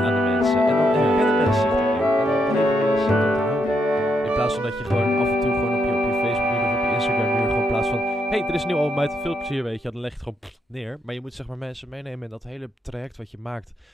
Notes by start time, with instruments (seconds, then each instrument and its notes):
Already playing: bassoon E3, harp E3 B3 E4 G4 G5, trombone B3, viola G4, recorder B4
0.39 trombone A3, harp B3 E4 G4, viola A4, recorder E5
0.67 trombone G3, frame drum
0.94 harp G2, bassoon G2, trombone B3, recorder D5
1.20 recorder B4
1.42 harp A2 A3 E4 G4
1.46 bassoon A2, trombone A3, recorder C#5 D5, frame drum
1.73 trombone B3
1.99 trombone C#4, viola G4, recorder E5
2.25 recorder D5, frame drum
2.50 harp C#3 A3 E4 G4, recorder C#5
2.54 bassoon C#3, trombone A3, viola F#4
2.81 viola E4
3.05 bassoon D3, harp A3 D4 G4, recorder B4, frame drum
3.09 harp D3, viola G4
3.37 recorder A4
3.63 harp D3 A3 D4 F#4, trombone A3, viola F#4, recorder D5
3.68 bassoon D3
3.97 frame drum
4.27 viola D5
4.56 viola B4
4.89 harp G2, bassoon G3, trombone B3, viola G4, recorder G5, frame drum
4.97 harp G3
5.05 harp B3
5.11 harp D4
5.18 harp G4
5.25 harp D5